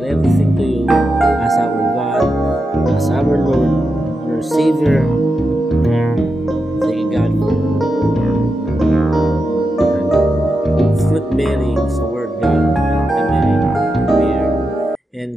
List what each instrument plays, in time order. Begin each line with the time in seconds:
Already playing: fm electric piano D3 G3 F4
0.10 fretless electric bass D#2
0.23 fretless electric bass G#1, fm electric piano F#3 A#3 C4 F4
0.57 fretless electric bass C2
0.88 fretless electric bass C#2, fm electric piano F3 A#3 D#4 A#4 G5
1.21 fm electric piano G#4 F5
1.42 muted fretless electric bass stroke
2.14 fm electric piano D#5
2.20 fretless electric bass C#2, fm electric piano F4 C#5
2.74 fretless electric bass D#2
2.86 fretless electric bass G1, fm electric piano F3 B3 D#4 B4
3.20 fretless electric bass B1
3.46 fm electric piano B4
3.53 fretless electric bass C2, fm electric piano D#3 A#3 D4 D#4 C5
4.06 muted fretless electric bass stroke
4.51 fm electric piano D#4 A#4
4.85 fretless electric bass A#1, fm electric piano D#3 G#3 C4
5.38 fretless electric bass C2
5.52 muted fretless electric bass stroke
5.71 fretless electric bass D#2
5.84 fretless electric bass A#2
6.16 fretless electric bass F1, fm electric piano F3 G3 D#4
6.48 fm electric piano D#4 C5
6.81 fm electric piano D#4 C5
7.15 fretless electric bass A1, fm electric piano G3 A3 D#4
7.42 fm electric piano G#4
7.48 fretless electric bass G1, fm electric piano C4 A4
7.81 fm electric piano D4 A#4
8.02 fretless electric bass A1
8.14 fretless electric bass A#1, fm electric piano G#3 C4 D4
8.35 fretless electric bass A#1
8.68 fretless electric bass D2
8.79 fretless electric bass D#2, fm electric piano G3 A#3 D#4 F4 C5
9.13 fm electric piano D4 A#4
9.78 fretless electric bass F2, fm electric piano G3 D4 F4 D5
10.11 fretless electric bass D2, fm electric piano G4 D#5
10.65 fretless electric bass D#2
10.77 fretless electric bass G#1, fm electric piano A#3 C4 F4 F#4
10.99 fretless electric bass G#1
11.32 fretless electric bass C2
11.45 fretless electric bass C#2
11.76 fm electric piano F4 C#5
12.42 fretless electric bass D#2, fm electric piano F3 A#3 D#4 G#4 F5
12.76 fretless electric bass C#2, fm electric piano C#5 G#5
13.09 fm electric piano A#4 G5
13.29 fretless electric bass D#2
13.41 fretless electric bass G1, fm electric piano F3 B3 D#4
13.62 fretless electric bass G1
13.75 fm electric piano G#4 F5
13.95 fretless electric bass B1
14.07 fretless electric bass C2, fm electric piano A#3 D#4 G4 D5 D#5